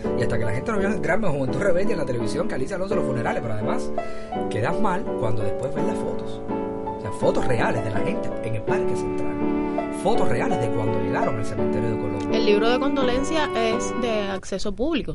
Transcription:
0.04 1.44 F#1 soft
0.04 1.44 F#2 medium
0.04 0.50 A3 medium
0.04 0.50 D4 medium
0.04 0.50 F#4 medium
0.04 0.42 A4 soft
0.04 0.50 B4 medium
0.04 0.40 D5 medium
0.42 1.45 A4 soft
0.42 1.44 D5 medium
0.76 1.21 A3 medium
0.76 1.21 D4 medium
0.76 1.22 F#4 medium
0.76 1.22 B4 medium
1.47 2.87 E2 medium
1.47 2.87 E3 medium
1.47 1.70 G#3 medium
1.47 1.70 D4 medium
1.47 1.71 E4 medium
1.47 1.71 B4 medium
1.83 2.06 G#3 medium
1.83 2.06 D4 medium
1.83 2.07 E4 medium
1.83 2.07 B4 medium
2.19 2.65 G#3 medium
2.19 2.65 D4 medium
2.19 2.65 E4 medium
2.19 2.65 G#4 medium
2.91 4.31 D2 medium
2.91 4.31 D3 medium
2.91 3.36 A3 medium
2.91 3.37 D4 medium
2.91 3.37 F#4 medium
2.91 3.37 C5 medium
2.91 3.28 D5 medium
3.26 3.94 F#5 medium
3.61 4.07 A3 medium
3.61 4.08 D4 medium
3.61 4.08 F#4 medium
3.61 4.08 C5 medium
3.98 4.32 E5 medium
4.32 5.75 G2 soft
4.32 4.57 G3 medium
4.32 4.58 D4 medium
4.32 4.58 F#4 medium
4.32 5.06 B4 medium
4.32 4.67 F#5 medium
4.36 5.75 G1 medium
4.70 4.93 G3 medium
4.70 4.93 D4 soft
4.70 4.94 F#4 soft
4.70 4.94 A4 medium
4.70 5.44 D5 medium
5.06 5.52 G3 medium
5.06 5.52 D4 medium
5.06 5.52 F#4 medium
5.06 5.52 B4 medium
5.40 7.92 G4 medium
5.40 7.91 C#5 medium
5.76 8.64 A1 medium
5.76 8.64 A2 medium
5.76 6.23 G3 medium
5.76 6.23 C#4 medium
5.76 6.24 E4 medium
5.76 6.24 A4 medium
6.49 6.95 G3 medium
6.49 6.96 C#4 medium
6.49 6.96 E4 medium
6.49 6.96 A4 medium
6.86 7.04 A5 medium
7.05 7.22 B5 medium
7.21 7.45 G3 medium
7.21 7.45 C#4 medium
7.21 7.46 E4 medium
7.21 7.46 A4 medium
7.21 7.40 A5 medium
7.40 7.58 G5 medium
7.58 7.81 G3 medium
7.58 7.82 C#4 medium
7.58 7.82 E4 medium
7.58 7.83 A4 medium
7.58 7.76 F#5 medium
7.78 7.94 E5 medium
7.95 8.41 G3 medium
7.95 8.42 C#4 medium
7.95 8.42 E4 medium
7.95 8.42 B4 medium
7.95 8.13 E5 medium
8.14 8.31 D5 medium
8.31 8.66 C#5 medium
8.67 10.10 D2 medium
8.67 10.10 D3 soft
8.67 9.14 F#3 medium
8.67 9.14 A3 medium
8.67 9.15 D4 medium
8.67 10.15 D4 medium
8.67 10.11 F#4 medium
8.67 9.15 A4 medium
8.67 9.82 D5 medium
9.40 9.87 F#3 medium
9.40 9.87 A3 medium
9.40 9.87 D4 medium
9.40 9.87 E4 medium
9.78 10.15 E5 medium
10.14 11.54 C#2 soft
10.14 11.54 C#3 soft
10.14 10.60 F#3 medium
10.14 10.60 A3 medium
10.14 11.60 C#4 medium
10.14 10.60 C#4 medium
10.14 10.51 A4 medium
10.14 10.51 C#5 medium
10.14 10.48 F#5 medium
10.51 10.86 A4 medium
10.51 11.55 C#5 medium
10.51 11.18 F#5 medium
10.86 11.32 F#3 medium
10.86 11.31 A3 medium
10.86 11.32 C#4 medium
10.86 11.32 A4 medium
11.22 11.59 E5 medium
11.58 12.98 D2 medium
11.58 12.98 D3 medium
11.58 12.03 F#3 medium
11.58 12.03 A3 medium
11.58 12.04 D4 medium
11.58 13.04 D4 medium
11.58 12.98 F#4 soft
11.58 12.98 A4 soft
11.58 12.98 D5 medium
12.29 12.75 F#3 medium
12.29 12.75 A3 medium
12.29 12.76 D4 medium
12.29 12.76 B4 medium
13.01 14.39 G1 medium
13.01 14.39 G2 medium
13.01 13.46 G3 medium
13.01 13.47 D4 medium
13.01 13.47 F#4 medium
13.01 14.39 F#4 medium
13.01 13.47 B4 medium
13.72 14.18 G3 medium
13.72 14.18 D4 medium
13.72 14.18 F#4 medium
13.72 14.18 B4 medium

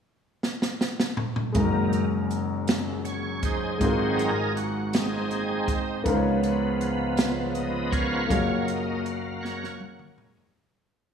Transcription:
0.43 snare medium
0.62 snare medium
0.81 snare medium
1.00 snare medium
1.17 mid tom medium
1.36 mid tom medium
1.52 3.77 F#1 medium
1.52 2.05 F#2 soft
1.52 3.77 F#2 medium
1.52 2.05 D#3 soft
1.52 3.76 G#3 medium
1.52 2.06 A#3 soft
1.52 3.76 C#4 medium
1.52 3.77 D#4 medium
1.52 kick medium
1.52 closed hi-hat medium
1.57 3.78 F#4 medium
1.57 3.79 A#4 medium
1.93 closed hi-hat soft
2.31 closed hi-hat soft
2.67 snare medium
2.67 closed hi-hat medium
3.05 3.44 C#5 medium
3.05 closed hi-hat soft
3.43 4.53 D#4 medium
3.43 4.53 G#4 medium
3.43 4.21 C5 medium
3.43 kick medium
3.43 closed hi-hat soft
3.78 6.02 G#1 soft
3.78 4.31 G#2 soft
3.78 6.02 G#2 medium
3.78 4.31 F#3 soft
3.78 6.01 G#3 medium
3.78 6.02 C4 soft
3.78 4.31 C4 soft
3.78 6.02 F4 soft
3.78 kick medium
3.78 closed hi-hat medium
3.83 6.03 F#4 soft
3.83 6.04 A#4 medium
4.16 4.52 A#4 medium
4.16 closed hi-hat soft
4.56 4.95 F#4 medium
4.56 closed hi-hat soft
4.93 6.03 C4 soft
4.93 6.02 D#4 soft
4.93 5.74 G#4 medium
4.93 snare medium
4.93 closed hi-hat medium
5.31 closed hi-hat soft
5.68 kick medium
5.68 closed hi-hat soft
6.04 8.27 C#2 medium
6.04 8.26 C#3 medium
6.04 8.27 C#3 medium
6.04 8.26 F3 soft
6.04 8.25 B3 medium
6.04 8.26 B3 medium
6.04 8.26 D#4 medium
6.04 8.27 F4 medium
6.04 kick medium
6.04 closed hi-hat medium
6.09 8.28 A#4 medium
6.09 6.14 C5 medium
6.17 8.32 C#5 medium
6.43 closed hi-hat soft
6.81 closed hi-hat soft
7.17 snare medium
7.17 closed hi-hat medium
7.54 7.94 D#5 medium
7.54 closed hi-hat soft
7.91 9.01 A#4 soft
7.91 8.69 C#5 medium
7.91 9.01 F5 medium
7.91 kick medium
7.91 closed hi-hat soft
8.27 10.50 F#1 medium
8.27 10.50 F#2 soft
8.27 10.15 F#2 soft
8.27 10.51 F#3 soft
8.27 10.49 A#3 medium
8.27 10.49 F4 soft
8.27 10.50 F#4 soft
8.27 kick medium
8.27 closed hi-hat medium
8.31 10.16 A#3 medium
8.31 10.51 G#4 soft
8.31 10.52 C#5 medium
8.65 9.05 D#5 medium
8.65 closed hi-hat soft
9.05 9.44 F5 medium
9.05 closed hi-hat soft
9.41 10.51 A#4 medium
9.41 10.51 C#5 medium
9.41 10.22 F#5 medium
9.41 snare soft
9.64 snare soft
9.81 high tom medium
9.99 mid tom medium
10.16 10.50 F#2 soft
10.16 10.51 G#3 soft
10.16 10.51 A#3 soft
10.16 mid tom medium
10.37 floor tom medium

